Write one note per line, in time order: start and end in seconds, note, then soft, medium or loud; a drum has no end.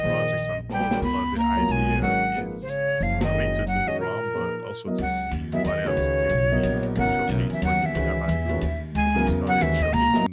0.00 0.98 A#1 medium
0.00 0.57 D#3 medium
0.00 0.57 D#5 medium
0.00 open hi-hat soft
0.04 0.22 F3 medium
0.04 0.22 A#3 medium
0.04 0.22 D#4 medium
0.04 0.23 G#4 medium
0.04 0.23 C5 medium
0.37 closed hi-hat medium
0.69 1.01 G3 medium
0.69 1.02 G5 medium
0.69 snare soft
0.80 snare medium
0.90 1.01 D#3 medium
0.90 1.02 G#3 medium
0.90 1.02 C#4 soft
0.90 1.02 F#4 medium
0.90 1.02 A#4 medium
0.90 snare medium
1.02 1.64 C#2 medium
1.02 1.33 B3 medium
1.02 1.34 B5 medium
1.02 kick medium
1.02 crash medium
1.35 1.70 A#3 medium
1.35 1.73 A#5 medium
1.35 closed hi-hat soft
1.55 1.99 F#3 medium
1.55 1.99 B3 medium
1.55 1.99 F4 medium
1.55 2.00 A#4 medium
1.55 1.99 C#5 medium
1.55 open hi-hat soft
1.68 1.99 B1 medium
1.68 1.99 G#3 medium
1.68 2.02 G#5 medium
1.68 closed hi-hat soft
1.88 open hi-hat soft
1.99 2.97 G#1 medium
1.99 2.20 D#3 medium
1.99 2.38 F#3 medium
1.99 2.20 G#3 medium
1.99 2.20 C#4 medium
1.99 2.20 F#4 medium
1.99 2.20 A#4 medium
1.99 2.39 F#5 medium
1.99 open hi-hat soft
2.35 2.53 F3 medium
2.35 2.53 A#3 soft
2.35 2.53 D#4 soft
2.35 2.54 G#4 soft
2.35 2.54 B4 medium
2.35 closed hi-hat soft
2.62 2.68 C3 soft
2.62 2.71 C5 medium
2.66 3.02 C#3 medium
2.66 3.04 C#5 medium
2.66 closed hi-hat medium
2.88 open hi-hat soft
3.00 3.83 F#1 medium
3.00 3.21 F3 medium
3.00 3.22 F5 medium
3.00 open hi-hat soft
3.21 3.63 D#3 medium
3.21 3.65 D#5 medium
3.21 snare medium
3.21 ride medium
3.34 3.52 D#3 soft
3.34 3.52 G#3 soft
3.34 3.52 C#4 soft
3.34 3.52 F#4 soft
3.34 3.52 A#4 soft
3.66 3.88 F#3 medium
3.66 3.89 F#5 medium
3.66 closed hi-hat medium
3.86 3.98 D#3 medium
3.86 3.99 D#3 medium
3.86 3.98 G#3 medium
3.86 3.98 C#4 medium
3.86 3.99 F#4 medium
3.86 3.99 C#5 medium
3.86 4.00 D#5 medium
3.86 muted upright bass stroke soft
3.99 4.82 A#2 medium
3.99 4.82 A#4 medium
4.34 4.51 F3 soft
4.34 4.51 A#3 soft
4.34 4.52 D#4 soft
4.34 4.51 G#4 soft
4.34 4.52 B4 medium
4.86 4.97 F#3 medium
4.86 4.98 B3 medium
4.86 4.98 E4 medium
4.86 4.98 A#4 medium
4.86 4.98 D#5 medium
4.98 5.30 C#2 medium
4.98 5.29 F#3 medium
4.98 5.31 F#5 medium
4.98 ride medium
5.31 5.63 D#2 medium
5.31 hi-hat pedal medium
5.31 ride medium
5.52 5.63 E3 medium
5.52 5.64 F#3 medium
5.52 5.63 B3 medium
5.52 5.64 E4 medium
5.52 5.64 A#4 medium
5.52 5.64 D#5 medium
5.52 5.65 E5 medium
5.52 ride soft
5.64 5.96 E2 medium
5.64 5.86 D#3 medium
5.64 5.89 D#5 medium
5.64 hi-hat pedal medium
5.64 ride medium
5.84 6.84 C#3 medium
5.84 6.28 D#3 medium
5.84 6.28 G#3 medium
5.84 6.28 C#4 medium
5.84 6.29 F#4 medium
5.84 6.29 B4 medium
5.84 6.85 C#5 medium
5.84 snare soft
5.96 6.29 C#2 medium
5.96 ride medium
6.29 6.62 B1 medium
6.29 ride medium
6.51 6.94 F#3 medium
6.51 6.94 B3 medium
6.51 6.94 E4 medium
6.51 6.94 A#4 medium
6.51 6.95 D#5 medium
6.63 6.95 A#1 medium
6.63 hi-hat pedal medium
6.63 ride medium
6.83 ride soft
6.95 7.16 G#1 medium
6.95 7.88 C#3 medium
6.95 7.27 F#3 medium
6.95 7.88 F#3 medium
6.95 7.88 B3 medium
6.95 7.88 E4 medium
6.95 7.88 A#4 medium
6.95 7.28 F#5 medium
6.95 ride medium
7.17 muted upright bass stroke soft
7.29 7.48 B1 medium
7.29 hi-hat pedal medium
7.29 ride medium
7.49 7.61 E3 medium
7.49 muted upright bass stroke soft
7.49 ride soft
7.53 7.63 E5 medium
7.62 7.94 D#2 medium
7.62 7.84 F#3 medium
7.62 7.87 F#5 medium
7.62 hi-hat pedal medium
7.62 ride medium
7.82 8.82 E3 medium
7.82 8.83 E5 medium
7.82 ride soft
7.95 8.27 C#2 medium
7.95 8.14 D#3 medium
7.95 8.13 G#3 medium
7.95 8.14 C#4 medium
7.95 8.14 F#4 medium
7.95 8.14 B4 medium
7.95 ride medium
8.28 8.60 E2 medium
8.28 hi-hat pedal medium
8.28 ride medium
8.49 8.60 D#3 medium
8.49 8.60 G#3 medium
8.49 8.60 C#4 medium
8.49 8.61 F#4 medium
8.49 8.61 B4 medium
8.49 ride soft
8.61 8.94 D#2 medium
8.61 hi-hat pedal medium
8.61 ride medium
8.93 9.27 C#2 medium
8.93 9.24 G#3 medium
8.93 9.26 G#5 medium
8.93 ride medium
9.05 snare soft
9.14 9.58 C#3 medium
9.14 9.58 F#3 medium
9.14 9.58 B3 medium
9.14 9.58 E4 medium
9.14 9.58 A#4 medium
9.14 snare soft
9.27 9.60 E2 medium
9.27 hi-hat pedal medium
9.27 ride medium
9.47 9.62 F#3 medium
9.47 9.64 F#5 loud
9.47 ride soft
9.60 9.92 D#2 medium
9.60 9.79 D#3 medium
9.60 9.81 E3 medium
9.60 9.78 G#3 medium
9.60 9.79 C#4 soft
9.60 9.79 F#4 medium
9.60 9.79 B4 medium
9.60 9.84 E5 medium
9.60 hi-hat pedal medium
9.60 ride medium
9.79 9.95 D#3 medium
9.79 9.95 D#5 medium
9.79 kick medium
9.93 10.12 C#2 medium
9.93 10.26 A#3 medium
9.93 10.26 A#5 loud
9.93 ride medium
10.14 10.26 F#3 medium
10.14 10.26 B3 medium
10.14 10.26 E4 medium
10.14 10.26 A#4 medium
10.14 10.26 D#5 medium
10.14 muted upright bass stroke soft
10.14 snare medium